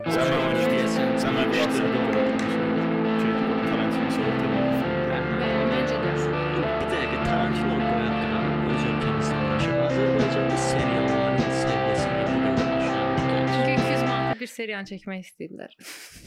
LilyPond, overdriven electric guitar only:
\new Staff \with { instrumentName = "Overdriven electric guitar" } { \time 4/4 \key a \minor \tempo 4 = 101 e8 e8 a8 c'8 e8 c'8 a8 c'8 | e8 e8 a8 c'8 e8 c'8 a8 c'8 | f8 f8 a8 d'8 f8 d'8 a8 d'8 | f8 f8 a8 d'8 f8 d'8 a8 d'8 |
e8 c'8 e'8 g'8 c'8 g'8 e'8 g'8 | e8 c'8 e'8 g'8 c'8 g'8 e'8 g'8 | }